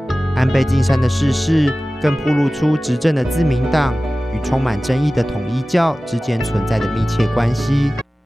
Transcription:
Already playing: E2 E3 A3 B3 E4 A4
0.08 F#1 F#2 A3 C#4 F#4 G#4 F#5 G#5 C#6
0.47 A3 C#4 F#4 G#4
0.68 F#1
0.87 A3 C#4 F#4 G#4 C#5
1.26 A3 C#4 F#4 G#4
1.66 A3 C#4 F#4 A4
2.06 A3 C#4 F#4 G#4 B4
2.27 F#4
2.45 A3 C#4 F#4 G#4 B4
2.85 A3 C#4 F#4 G#4
3.24 B1 B2 B3 D4 F#4 B4 D5 D6
3.63 B3 D4 F#4 A4
3.84 B1
4.03 B3 D4 F#4 D5
4.43 B3 D4 F#4 G#4
4.82 B3 D4 F#4 B4
5.22 B3 D4 F#4 D5
5.62 F#4
5.82 A4 D5
6.02 D4 B4 E5
6.21 C#5 F#5
6.39 A1 A2 A3 C#4 F#4 A4 F#5 G#5 C#6
6.79 G#3 A3 C#4 F#4 A4 C#5
7.00 A1
7.19 C#3 A3 F#4 G#4 D5
7.58 C#3 A3 F#4 G#4
7.98 A3 C#4 F#4

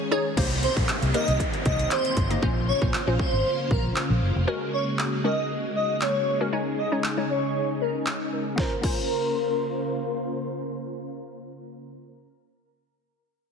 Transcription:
Already playing: D#3 G#3 C#4 G#4
0.11 D#4 G#4 C#5
0.37 C2 D#3 A#3 C4 D#4 G4 C5, kick, closed hi-hat, crash, downlifter
0.51 closed hi-hat
0.63 C5, closed hi-hat
0.77 A#1, kick, closed hi-hat
0.89 clap, closed hi-hat
1.02 C2, closed hi-hat
1.14 A#3 D#4 G4 A#4 D#5, closed hi-hat
1.28 C2, closed hi-hat
1.40 kick, closed hi-hat
1.53 closed hi-hat
1.66 C2 D#5, kick, closed hi-hat
1.79 closed hi-hat
1.91 C5, clap, closed hi-hat
2.05 closed hi-hat
2.17 G1, kick, closed hi-hat
2.30 A#3 D#4 G4 D#5, closed hi-hat
2.42 A#1 C#3 A#3 C#4 F4 C5, kick
2.68 C#5
2.82 A#1 A#3 C#4 F4 C5, kick
2.94 clap
3.07 A#1 A#3 C#4 F4 C5
3.19 C5, kick
3.33 G#1
3.71 A#1 A#4, kick
3.96 clap
4.10 A#1
4.22 F#1
4.36 F1
4.47 G#3 C#4 F#4 A#4
4.73 C#5
4.99 clap
5.24 G#3 C#4 F#4 A#4 D#5
5.76 D#5
6.01 C#5, clap
6.41 G#3 C#4 F#4 A#4
6.52 C#3 G#3 C#4 D#4 G#4 C#5
6.78 D#5
6.92 G#3 C#4 D#4 C#5
7.04 clap
7.17 G#3 C#4 D#4 C#5
7.30 C#5
7.81 A#4
8.06 clap
8.56 C#3 A#3 C#4 F4 A#4 C5, kick, snare
8.60 C5
8.81 A#3 C#4 F4 A#4 C5, kick, crash

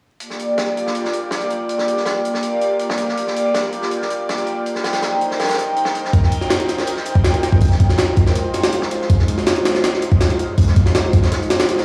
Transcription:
0.20 A#3 F4 G4 D5, closed hi-hat
0.30 snare
0.39 closed hi-hat
0.58 snare, closed hi-hat
0.76 A#3 F4 G4 D5, closed hi-hat
0.87 snare
0.95 closed hi-hat
1.05 snare
1.13 closed hi-hat
1.23 A#3 F4 G4 D5
1.31 snare, closed hi-hat
1.41 closed hi-hat
1.50 closed hi-hat
1.69 A#3 F4 G4 D5, closed hi-hat
1.78 snare
1.88 closed hi-hat
1.97 snare
2.06 snare, closed hi-hat
2.24 A#3 F4 G4 D5, closed hi-hat
2.34 snare
2.43 closed hi-hat
2.61 closed hi-hat
2.79 closed hi-hat
2.90 snare
2.98 A#3 F4 G4 D5, closed hi-hat
3.08 snare
3.17 A#3 F4 G4 D5, closed hi-hat
3.27 snare
3.36 closed hi-hat
3.54 snare, closed hi-hat
3.72 A#3 F4 G4 D5, closed hi-hat
3.82 snare
3.91 closed hi-hat
4.02 snare
4.10 closed hi-hat
4.19 A#3 F4 G4 D5
4.29 snare, closed hi-hat
4.38 closed hi-hat
4.47 closed hi-hat
4.65 D#4 A#4 C5 G5, closed hi-hat
4.75 snare
4.84 snare, closed hi-hat
4.93 snare, closed hi-hat
5.02 snare, closed hi-hat
5.20 D#4 A#4 C5 G5, closed hi-hat
5.31 snare
5.39 snare, closed hi-hat
5.44 snare, closed hi-hat
5.49 snare, closed hi-hat
5.52 snare, closed hi-hat
5.58 D#4 A#4 C5 G5, closed hi-hat
5.76 closed hi-hat
5.85 snare
5.95 closed hi-hat
6.05 snare
6.13 D#4 A#4 C5 G5, kick, closed hi-hat
6.23 snare
6.32 closed hi-hat
6.41 snare
6.50 snare, closed hi-hat
6.60 closed hi-hat
6.68 D#4 A#4 C5 G5, snare, closed hi-hat
6.78 snare
6.87 closed hi-hat
6.96 snare
7.05 closed hi-hat
7.15 D#4 A#4 C5 G5, kick
7.24 snare, closed hi-hat
7.34 closed hi-hat
7.43 snare, closed hi-hat
7.52 kick
7.60 D#4 A#4 C5 G5, kick, closed hi-hat, open hi-hat
7.71 snare
7.80 kick, closed hi-hat
7.89 snare
7.98 snare, closed hi-hat
8.16 G#3 D#4 F4 C5, kick, closed hi-hat
8.26 snare
8.36 closed hi-hat
8.54 snare, closed hi-hat
8.64 snare
8.73 closed hi-hat
8.82 snare
8.91 G#3 D#4 F4 C5, closed hi-hat
9.01 snare
9.09 G#3 D#4 F4 C5, kick, closed hi-hat
9.19 snare
9.28 closed hi-hat
9.38 snare
9.46 snare, closed hi-hat
9.56 closed hi-hat
9.65 G#3 D#4 F4 C5, snare, closed hi-hat
9.75 snare
9.84 snare, closed hi-hat
9.93 snare
10.02 closed hi-hat
10.11 G#3 D#4 F4 C5, kick
10.20 snare, closed hi-hat
10.30 closed hi-hat
10.39 closed hi-hat
10.57 G#3 D#4 F4 C5, kick, closed hi-hat, open hi-hat
10.67 snare
10.76 kick, closed hi-hat
10.85 snare
10.95 snare, closed hi-hat
11.13 G#3 D#4 F4 C5, kick, closed hi-hat
11.23 snare
11.32 snare, closed hi-hat
11.42 closed hi-hat
11.50 G#3 D#4 F4 C5, snare, closed hi-hat
11.60 snare
11.69 closed hi-hat
11.78 snare

